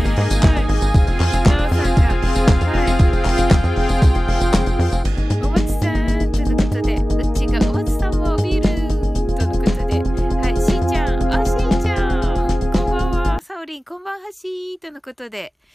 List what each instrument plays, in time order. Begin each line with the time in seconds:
Already playing: analog synth pad A#3 D#4 G#4 D#5 G#5
0.05 analog synth bass G#1, closed hi-hat, tambourine
0.16 analog synth bass G#2, open hi-hat
0.30 analog synth bass G#1, closed hi-hat, tambourine
0.43 analog synth bass G#1, kick, snare, clap, closed hi-hat, tambourine
0.56 analog synth bass G#1, closed hi-hat, tambourine
0.69 analog synth bass G#1, open hi-hat
0.81 analog synth bass G#1, closed hi-hat, tambourine
0.94 analog synth bass F1, analog synth pad C4 F4 G#4 F5, kick, closed hi-hat, tambourine
1.07 analog synth bass F1, closed hi-hat, tambourine
1.20 analog synth bass F2, clap, open hi-hat
1.32 analog synth bass F1, closed hi-hat, tambourine
1.46 analog synth bass F1, kick, snare, clap, closed hi-hat, tambourine
1.59 analog synth bass F1, closed hi-hat, tambourine
1.71 analog synth bass F2, open hi-hat
1.84 analog synth bass F1, closed hi-hat, tambourine
1.97 analog synth bass F1, kick, closed hi-hat, tambourine
2.10 analog synth bass F1, closed hi-hat, tambourine
2.22 analog synth bass F1, open hi-hat
2.35 analog synth bass F1, closed hi-hat, tambourine
2.47 analog synth bass F1, kick, snare, clap, closed hi-hat, tambourine
2.61 analog synth bass F2, closed hi-hat, tambourine
2.74 analog synth bass F1, open hi-hat
2.87 analog synth bass F1, closed hi-hat, tambourine
2.99 analog synth bass F1, analog synth pad G5, kick, closed hi-hat, tambourine
3.12 analog synth bass F1, closed hi-hat, tambourine
3.25 analog synth bass F1, clap, open hi-hat
3.38 analog synth bass F1, closed hi-hat, tambourine
3.51 analog synth bass F1, kick, snare, clap, closed hi-hat, tambourine
3.64 analog synth bass F2, closed hi-hat, tambourine
3.76 analog synth bass F1, open hi-hat
3.89 analog synth bass F1, closed hi-hat, tambourine
4.02 analog synth bass C2, kick, closed hi-hat, tambourine
4.15 analog synth bass F1, closed hi-hat, tambourine
4.28 analog synth bass F1, open hi-hat
4.40 analog synth bass F1, closed hi-hat, tambourine
4.53 analog synth bass F1, snare, clap, closed hi-hat, tambourine
4.66 analog synth bass F1, closed hi-hat, tambourine
4.79 analog synth bass F2, open hi-hat
4.92 analog synth bass F1, closed hi-hat, tambourine
5.05 analog synth bass G#1, analog synth pad A#3 D#4 G#4 D#5 G#5, closed hi-hat, crash
5.17 analog synth bass G#1, closed hi-hat
5.30 analog synth bass G#2, closed hi-hat
5.43 analog synth bass G#1, closed hi-hat
5.56 analog synth bass G#1, snare, closed hi-hat
5.68 analog synth bass G#1, closed hi-hat
5.82 analog synth bass G#2, closed hi-hat
5.94 analog synth bass G#1, closed hi-hat
6.07 analog synth bass G#1, closed hi-hat
6.20 analog synth bass G#1, closed hi-hat
6.33 analog synth bass G#1, closed hi-hat
6.45 analog synth bass G#1, closed hi-hat
6.58 analog synth bass G#1, snare, closed hi-hat
6.71 analog synth bass G#2, closed hi-hat
6.84 analog synth bass G#1, closed hi-hat
6.97 analog synth bass G#1, closed hi-hat
7.10 analog synth bass G#1, closed hi-hat
7.23 analog synth bass G#1, closed hi-hat
7.35 analog synth bass G#1, closed hi-hat
7.48 analog synth bass G#1, closed hi-hat
7.61 analog synth bass G#1, snare, closed hi-hat
7.74 analog synth bass G#2, closed hi-hat
7.86 analog synth bass G#1, closed hi-hat
7.99 analog synth bass G#1, closed hi-hat
8.12 analog synth bass G#1, closed hi-hat
8.25 analog synth bass G#1, closed hi-hat
8.38 analog synth bass G#2, closed hi-hat
8.51 analog synth bass G#1, closed hi-hat
8.63 analog synth bass G#1, snare, closed hi-hat
8.77 analog synth bass G#1, closed hi-hat
8.89 analog synth bass G#1, closed hi-hat
9.02 analog synth bass G#1, closed hi-hat
9.15 analog synth bass F1, analog synth pad C4 F4 F5, closed hi-hat
9.28 analog synth bass F1, closed hi-hat
9.40 analog synth bass F2, closed hi-hat
9.53 analog synth bass F1, closed hi-hat
9.66 analog synth bass F1, snare, closed hi-hat
9.79 analog synth bass F1, closed hi-hat
9.91 analog synth bass F2, closed hi-hat
10.05 analog synth bass F1, closed hi-hat
10.17 analog synth bass F1, closed hi-hat
10.30 analog synth bass F1, closed hi-hat
10.43 analog synth bass F1, closed hi-hat
10.55 analog synth bass F1, closed hi-hat
10.68 analog synth bass F1, snare, closed hi-hat
10.82 analog synth bass F2, closed hi-hat
10.94 analog synth bass F1, closed hi-hat
11.07 analog synth bass F1, closed hi-hat
11.20 analog synth bass F1, closed hi-hat
11.33 analog synth bass F1, closed hi-hat
11.45 analog synth bass F1, closed hi-hat
11.58 analog synth bass F1, closed hi-hat
11.71 analog synth bass F1, snare, closed hi-hat
11.84 analog synth bass F2, closed hi-hat
11.96 analog synth bass F1, closed hi-hat
12.10 analog synth bass F1, closed hi-hat
12.22 analog synth bass F1, closed hi-hat
12.35 analog synth bass F1, closed hi-hat
12.48 analog synth bass F1, snare, closed hi-hat
12.61 analog synth bass D#1, closed hi-hat
12.74 analog synth bass F1, snare, closed hi-hat
12.87 analog synth bass F1, closed hi-hat
12.99 analog synth bass D#1, closed hi-hat
13.12 analog synth bass F1, closed hi-hat
13.25 analog synth bass G#1, analog synth pad A#3 D#4 D#5, closed hi-hat